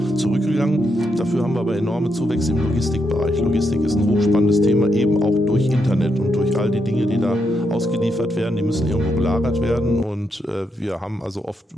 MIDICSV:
0, 0, Header, 1, 2, 480
1, 0, Start_track
1, 0, Tempo, 527241
1, 716, Time_signature, 3, 2, 24, 8
1, 5999, Tempo, 539568
1, 7439, Tempo, 561272
1, 8995, End_track
2, 0, Start_track
2, 0, Title_t, "Grand piano"
2, 0, Program_c, 0, 0
2, 0, Control_c, 0, 64, 127
2, 0, Note_on_c, 0, 48, 39
2, 0, Note_on_c, 0, 55, 31
2, 0, Note_on_c, 0, 63, 33
2, 0, Note_on_c, 0, 65, 36
2, 84, Note_off_c, 0, 63, 0
2, 84, Note_on_c, 0, 63, 35
2, 234, Note_off_c, 0, 55, 0
2, 234, Note_on_c, 0, 55, 35
2, 338, Note_off_c, 0, 63, 0
2, 396, Note_on_c, 0, 63, 33
2, 491, Note_off_c, 0, 55, 0
2, 555, Note_on_c, 0, 55, 31
2, 651, Note_off_c, 0, 63, 0
2, 677, Note_off_c, 0, 48, 0
2, 707, Note_on_c, 0, 46, 42
2, 715, Note_off_c, 0, 55, 0
2, 732, Control_c, 0, 64, 0
2, 736, Note_off_c, 0, 65, 0
2, 868, Note_on_c, 0, 65, 37
2, 882, Control_c, 0, 64, 127
2, 1025, Note_on_c, 0, 53, 33
2, 1125, Note_off_c, 0, 65, 0
2, 1187, Note_on_c, 0, 65, 35
2, 1284, Note_off_c, 0, 53, 0
2, 1341, Note_on_c, 0, 67, 41
2, 1444, Note_off_c, 0, 65, 0
2, 1499, Note_on_c, 0, 65, 38
2, 1505, Note_off_c, 0, 67, 0
2, 1651, Note_on_c, 0, 53, 36
2, 1761, Note_off_c, 0, 65, 0
2, 1810, Note_on_c, 0, 65, 35
2, 1918, Note_off_c, 0, 53, 0
2, 1975, Note_on_c, 0, 63, 31
2, 2077, Note_off_c, 0, 65, 0
2, 2110, Note_off_c, 0, 46, 0
2, 2130, Note_on_c, 0, 39, 44
2, 2143, Note_off_c, 0, 63, 0
2, 2165, Control_c, 0, 64, 0
2, 2281, Note_on_c, 0, 67, 42
2, 2315, Control_c, 0, 64, 127
2, 2451, Note_on_c, 0, 46, 35
2, 2550, Note_off_c, 0, 67, 0
2, 2601, Note_on_c, 0, 67, 41
2, 2715, Note_off_c, 0, 46, 0
2, 2764, Note_on_c, 0, 68, 42
2, 2870, Note_off_c, 0, 67, 0
2, 2915, Note_on_c, 0, 67, 39
2, 2936, Note_off_c, 0, 68, 0
2, 3083, Note_on_c, 0, 46, 43
2, 3188, Note_off_c, 0, 67, 0
2, 3237, Note_on_c, 0, 67, 37
2, 3351, Note_off_c, 0, 46, 0
2, 3393, Note_on_c, 0, 63, 35
2, 3508, Note_off_c, 0, 67, 0
2, 3539, Note_off_c, 0, 39, 0
2, 3552, Note_on_c, 0, 44, 47
2, 3569, Note_off_c, 0, 63, 0
2, 3603, Control_c, 0, 64, 0
2, 3727, Note_on_c, 0, 68, 40
2, 3760, Control_c, 0, 64, 127
2, 3881, Note_on_c, 0, 51, 40
2, 3993, Note_off_c, 0, 68, 0
2, 4049, Note_on_c, 0, 68, 44
2, 4150, Note_off_c, 0, 51, 0
2, 4208, Note_on_c, 0, 70, 45
2, 4315, Note_off_c, 0, 68, 0
2, 4368, Note_on_c, 0, 68, 42
2, 4378, Note_off_c, 0, 70, 0
2, 4531, Note_on_c, 0, 51, 42
2, 4636, Note_off_c, 0, 68, 0
2, 4697, Note_on_c, 0, 68, 38
2, 4799, Note_off_c, 0, 51, 0
2, 4857, Note_on_c, 0, 63, 36
2, 4962, Note_off_c, 0, 68, 0
2, 4980, Note_off_c, 0, 44, 0
2, 5019, Note_on_c, 0, 48, 47
2, 5025, Note_off_c, 0, 63, 0
2, 5049, Control_c, 0, 64, 0
2, 5181, Note_on_c, 0, 67, 41
2, 5192, Control_c, 0, 64, 127
2, 5331, Note_on_c, 0, 55, 38
2, 5442, Note_off_c, 0, 67, 0
2, 5486, Note_on_c, 0, 67, 41
2, 5598, Note_off_c, 0, 55, 0
2, 5655, Note_on_c, 0, 68, 46
2, 5758, Note_off_c, 0, 67, 0
2, 5810, Note_on_c, 0, 67, 41
2, 5827, Note_off_c, 0, 68, 0
2, 5979, Note_on_c, 0, 55, 39
2, 6082, Note_off_c, 0, 67, 0
2, 6140, Note_on_c, 0, 67, 36
2, 6244, Note_off_c, 0, 55, 0
2, 6299, Note_on_c, 0, 63, 37
2, 6404, Note_off_c, 0, 67, 0
2, 6434, Note_off_c, 0, 48, 0
2, 6455, Note_on_c, 0, 46, 46
2, 6468, Note_off_c, 0, 63, 0
2, 6495, Control_c, 0, 64, 0
2, 6618, Note_on_c, 0, 70, 38
2, 6639, Control_c, 0, 64, 127
2, 6775, Note_on_c, 0, 53, 33
2, 6882, Note_off_c, 0, 70, 0
2, 6931, Note_on_c, 0, 70, 38
2, 7041, Note_off_c, 0, 53, 0
2, 7085, Note_on_c, 0, 72, 40
2, 7200, Note_off_c, 0, 70, 0
2, 7254, Note_on_c, 0, 70, 36
2, 7262, Note_off_c, 0, 72, 0
2, 7407, Note_on_c, 0, 53, 34
2, 7522, Note_off_c, 0, 70, 0
2, 7576, Note_on_c, 0, 70, 31
2, 7674, Note_off_c, 0, 53, 0
2, 7734, Note_on_c, 0, 63, 31
2, 7838, Note_off_c, 0, 70, 0
2, 7867, Note_off_c, 0, 46, 0
2, 7898, Note_on_c, 0, 39, 42
2, 7903, Note_off_c, 0, 63, 0
2, 7929, Control_c, 0, 64, 0
2, 8056, Note_on_c, 0, 70, 34
2, 8094, Control_c, 0, 64, 127
2, 8228, Note_on_c, 0, 46, 30
2, 8326, Note_off_c, 0, 70, 0
2, 8400, Note_on_c, 0, 70, 33
2, 8493, Note_off_c, 0, 46, 0
2, 8553, Note_on_c, 0, 72, 38
2, 8658, Note_off_c, 0, 70, 0
2, 8707, Note_on_c, 0, 70, 33
2, 8717, Note_off_c, 0, 72, 0
2, 8861, Note_on_c, 0, 46, 34
2, 8968, Note_off_c, 0, 70, 0
2, 8995, Note_off_c, 0, 39, 0
2, 8995, Note_off_c, 0, 46, 0
2, 8995, End_track
0, 0, End_of_file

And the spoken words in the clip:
zurückgegangen. Dafür haben wir aber enorme Zuwächse im Logistikbereich. Logistik ist ein hochspannendes Thema, eben auch durch Internet und durch all die Dinge, die da ausgeliefert geliefert werden, die müssen irgendwo gelagert werden und äh, wir haben also oft